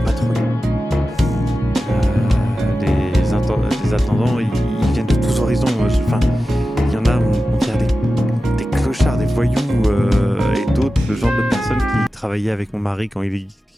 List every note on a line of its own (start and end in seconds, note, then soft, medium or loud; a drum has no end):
0.00 10.91 C#3 medium
0.00 10.92 D#3 medium
0.00 0.50 G#3 medium
0.00 3.10 G#3 medium
0.00 0.50 C#4 medium
0.00 10.92 C#4 medium
0.00 0.50 D#4 medium
0.00 0.50 F4 medium
0.00 0.50 C5 loud
0.07 kick medium
0.07 snare soft
0.07 closed hi-hat medium
0.21 0.57 A#2 medium
0.21 high conga medium
0.35 closed hi-hat medium
0.35 low conga medium
0.63 0.75 A#1 medium
0.63 1.09 G#3 medium
0.63 1.09 C#4 medium
0.63 1.09 D#4 medium
0.63 1.09 F4 medium
0.63 1.09 D#5 medium
0.63 closed hi-hat medium
0.78 low conga soft
0.90 1.02 C#2 medium
0.90 closed hi-hat medium
0.90 low conga medium
1.19 1.54 A#1 medium
1.19 1.76 G#3 medium
1.19 1.75 C#4 medium
1.19 1.76 D#4 medium
1.19 1.76 F4 medium
1.19 1.76 A#4 medium
1.19 kick loud
1.19 closed hi-hat medium
1.19 high conga loud
1.34 low conga medium
1.47 snare soft
1.47 closed hi-hat medium
1.61 1.73 A#1 medium
1.61 low conga soft
1.75 snare loud
1.75 closed hi-hat medium
1.88 2.00 A#1 medium
1.88 2.45 G#3 medium
1.88 2.45 C#4 medium
1.88 2.45 D#4 medium
1.88 2.45 F4 medium
1.88 2.45 C5 medium
1.88 low conga medium
2.03 kick medium
2.03 closed hi-hat medium
2.03 low conga soft
2.16 2.51 A#2 medium
2.16 high conga medium
2.30 kick loud
2.30 closed hi-hat medium
2.30 low conga medium
2.58 2.71 A#1 medium
2.58 3.04 G#3 medium
2.58 3.03 C#4 medium
2.58 3.04 D#4 medium
2.58 3.03 F4 medium
2.58 3.03 C#5 medium
2.58 closed hi-hat medium
2.73 low conga soft
2.86 2.98 C#2 medium
2.86 closed hi-hat medium
2.86 low conga medium
3.13 3.50 A#1 medium
3.13 3.70 G#3 medium
3.13 10.92 A#3 medium
3.13 3.70 C#4 medium
3.13 3.70 D#4 medium
3.13 3.70 F4 medium
3.13 3.70 C5 loud
3.13 kick loud
3.13 closed hi-hat medium
3.13 high conga medium
3.13 low conga soft
3.28 low conga medium
3.43 closed hi-hat medium
3.56 3.68 A#1 medium
3.70 muted fingered electric bass stroke soft
3.70 snare loud
3.70 closed hi-hat medium
3.84 3.96 A#1 medium
3.84 4.41 G#3 medium
3.84 4.41 C#4 medium
3.84 4.41 D#4 medium
3.84 4.40 F4 medium
3.84 4.40 G#4 medium
3.84 low conga medium
3.99 kick medium
3.99 snare soft
3.99 closed hi-hat medium
4.12 4.47 A#2 medium
4.12 high conga medium
4.25 snare soft
4.25 closed hi-hat medium
4.25 low conga medium
4.52 4.66 A#1 medium
4.52 4.98 G#3 medium
4.52 4.99 C#4 medium
4.52 4.98 D#4 medium
4.52 4.98 F4 medium
4.52 4.99 G#4 medium
4.52 snare soft
4.52 closed hi-hat medium
4.68 low conga soft
4.82 4.94 C#2 medium
4.82 snare soft
4.82 closed hi-hat medium
4.82 low conga loud
5.08 5.45 A#1 loud
5.08 5.66 G#3 medium
5.08 5.66 C#4 medium
5.08 5.66 D#4 medium
5.08 5.66 F4 medium
5.08 5.66 C5 medium
5.08 kick loud
5.08 closed hi-hat medium
5.08 high conga loud
5.08 low conga soft
5.23 low conga medium
5.39 closed hi-hat medium
5.51 5.63 A#1 medium
5.66 muted fingered electric bass stroke soft
5.66 snare loud
5.66 closed hi-hat medium
5.79 5.91 A#1 medium
5.79 6.36 G#3 medium
5.79 6.36 C#4 medium
5.79 6.36 D#4 medium
5.79 6.36 F4 medium
5.79 6.36 D#5 medium
5.79 low conga medium
5.94 kick medium
5.94 closed hi-hat medium
6.07 6.42 A#2 medium
6.07 high conga medium
6.21 kick loud
6.21 closed hi-hat medium
6.21 low conga medium
6.48 6.61 A#1 medium
6.48 6.94 G#3 medium
6.48 6.94 C#4 medium
6.48 6.94 D#4 medium
6.48 6.94 F4 medium
6.48 6.94 G#4 medium
6.48 snare soft
6.48 closed hi-hat medium
6.64 low conga soft
6.77 6.89 C#2 medium
6.77 closed hi-hat medium
6.77 low conga loud
7.05 7.40 A#1 loud
7.05 7.62 G#3 medium
7.05 7.61 C#4 medium
7.05 7.61 D#4 medium
7.05 7.61 F4 medium
7.05 7.62 C5 loud
7.05 kick loud
7.05 closed hi-hat medium
7.05 high conga loud
7.05 low conga soft
7.21 low conga medium
7.33 snare soft
7.33 closed hi-hat medium
7.48 7.59 A#1 medium
7.61 snare loud
7.61 closed hi-hat medium
7.73 7.86 A#1 medium
7.73 8.31 G#3 medium
7.73 8.31 C#4 medium
7.73 8.31 D#4 medium
7.73 8.31 F4 medium
7.73 8.31 C5 medium
7.73 low conga medium
7.89 kick medium
7.89 closed hi-hat medium
8.03 8.38 A#2 loud
8.03 high conga medium
8.17 closed hi-hat medium
8.17 low conga medium
8.44 8.56 A#1 medium
8.44 8.89 G#3 medium
8.44 8.89 C#4 medium
8.44 8.89 D#4 medium
8.44 8.90 F4 medium
8.44 8.89 A#4 loud
8.44 closed hi-hat medium
8.60 low conga soft
8.72 8.84 C#2 medium
8.72 closed hi-hat medium
8.72 low conga medium
8.99 9.36 A#1 medium
8.99 9.57 G#3 medium
8.99 9.56 C#4 medium
8.99 9.56 D#4 medium
8.99 9.56 F4 medium
8.99 9.56 D#5 medium
8.99 kick loud
8.99 closed hi-hat medium
8.99 high conga loud
9.15 low conga medium
9.28 snare soft
9.28 closed hi-hat medium
9.42 9.54 A#1 medium
9.56 snare loud
9.56 closed hi-hat medium
9.69 9.82 A#1 medium
9.69 10.26 G#3 medium
9.69 10.26 C#4 medium
9.69 10.26 D#4 medium
9.69 10.26 F4 medium
9.69 10.26 C5 medium
9.69 low conga medium
9.84 kick medium
9.84 closed hi-hat medium
9.84 low conga soft
9.98 10.33 A#2 medium
9.98 high conga medium
10.12 kick loud
10.12 snare soft
10.12 closed hi-hat medium
10.12 low conga medium
10.39 10.51 A#1 medium
10.39 10.85 G#3 medium
10.39 10.85 C#4 medium
10.39 10.85 D#4 medium
10.39 10.85 F4 medium
10.39 10.85 C5 loud
10.39 10.65 A#5 medium
10.39 snare soft
10.39 closed hi-hat medium
10.54 snare medium
10.67 10.79 C#2 medium
10.67 10.94 C#5 medium
10.67 mid tom medium
10.67 low conga medium
10.82 floor tom medium
10.96 11.08 A#1 medium
10.96 kick medium
10.96 crash medium
10.96 high conga medium
10.96 low conga medium
11.09 11.66 G#3 medium
11.09 11.66 C4 medium
11.09 11.66 D#4 medium
11.09 11.66 F4 medium
11.09 11.66 G4 medium
11.09 low conga soft
11.24 11.47 A#2 medium
11.24 11.53 C5 medium
11.24 kick medium
11.24 closed hi-hat medium
11.51 11.80 G#4 medium
11.51 muted fingered electric bass stroke soft
11.51 snare loud
11.51 closed hi-hat medium
11.51 low conga medium
11.65 11.77 G#1 medium
11.79 12.07 G#3 medium
11.79 12.07 C4 medium
11.79 12.07 D#4 medium
11.79 12.07 F4 medium
11.79 12.07 G4 medium
11.79 kick medium
11.79 closed hi-hat medium
11.93 12.07 A#2 medium
11.93 high conga medium
11.93 low conga medium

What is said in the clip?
patrouille. Euh, des, atten- des attendants, ils, viennent de tous horizons. Enfin, il y en a, on, dirait des, clochards, des voyous et d'autres, le genre de personnes qui travaillaient avec mon mari quand il,